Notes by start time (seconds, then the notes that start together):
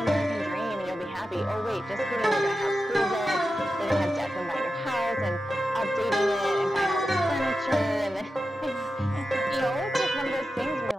Already playing: C2 G2 C3
0.07 C#4, tabla na, tabla ge
0.39 C5
0.48 C2
0.70 C5, tabla te
0.86 tabla te
1.03 tabla ke
1.10 G2
1.19 tabla te
1.35 tabla tin, tabla ge
1.67 C3, tabla na
1.99 C5, tabla tin
2.24 G#4
2.30 C3 G4
2.63 tabla na
2.91 C2 F#4
2.95 tabla ke
3.27 E4, tabla te
3.43 tabla te
3.52 G2
3.58 C5, tabla ke
3.74 tabla te
3.90 C#4, tabla na, tabla ge
4.13 C3
4.23 C5
4.54 C5, tabla na
4.74 C3
4.87 C5
5.17 tabla tin, tabla ge
5.34 C2
5.49 C5, tabla na
5.81 C5, tabla tin
5.94 G2
6.12 G4
6.44 C5, tabla na
6.55 C3
6.76 F#4, tabla ke
7.08 E4, tabla tin, tabla ge
7.16 C3
7.40 C5
7.72 C#4, tabla na, tabla ge
7.76 C2
8.36 G2 C5, tabla na
8.67 C5
8.98 C3, tabla tin, tabla ge
9.31 C5, tabla na
9.47 tabla ke
9.58 C3
9.63 tabla tin
9.94 B4 C5, tabla na
10.17 C2
10.26 C5, tabla te
10.42 tabla te
10.57 C5, tabla ke
10.73 tabla te
10.77 G2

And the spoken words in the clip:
American dream and you'll be happy. Oh, wait, just kidding. You're going to have school debt. You're going to have debt from buying your house and updating it and buying all this furniture. And then, you know, it's just one of those things where you're